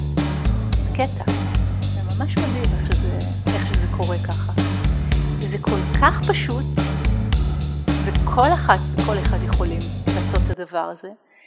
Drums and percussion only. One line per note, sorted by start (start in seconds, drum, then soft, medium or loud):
0.17 snare loud
0.17 closed hi-hat medium
0.45 kick medium
0.45 closed hi-hat medium
0.72 kick loud
0.72 closed hi-hat medium
1.00 closed hi-hat medium
1.28 snare medium
1.28 closed hi-hat medium
1.54 kick medium
1.54 closed hi-hat medium
1.82 closed hi-hat medium
2.10 closed hi-hat medium
2.37 snare loud
2.37 closed hi-hat medium
2.64 kick medium
2.64 closed hi-hat medium
2.92 kick loud
2.92 closed hi-hat medium
3.20 closed hi-hat medium
3.47 snare loud
3.47 closed hi-hat medium
3.74 kick medium
3.74 closed hi-hat medium
4.02 closed hi-hat medium
4.31 closed hi-hat medium
4.58 snare loud
4.58 closed hi-hat medium
4.73 snare soft
4.84 kick medium
4.84 closed hi-hat medium
5.12 kick loud
5.12 closed hi-hat medium
5.41 closed hi-hat medium
5.67 snare loud
5.67 closed hi-hat medium
5.94 kick medium
5.94 closed hi-hat medium
6.23 closed hi-hat medium
6.50 closed hi-hat medium
6.78 snare loud
6.78 closed hi-hat medium
7.05 kick medium
7.05 closed hi-hat medium
7.33 kick loud
7.33 closed hi-hat medium
7.60 closed hi-hat medium
7.88 snare loud
7.88 closed hi-hat medium
8.15 kick medium
8.15 closed hi-hat medium
8.43 closed hi-hat medium
8.72 closed hi-hat medium
8.98 snare loud
8.98 closed hi-hat medium
9.13 snare soft
9.25 kick medium
9.25 closed hi-hat medium
9.53 kick loud
9.53 closed hi-hat medium
9.80 closed hi-hat medium
10.07 snare loud
10.07 closed hi-hat medium
10.35 kick medium
10.35 closed hi-hat medium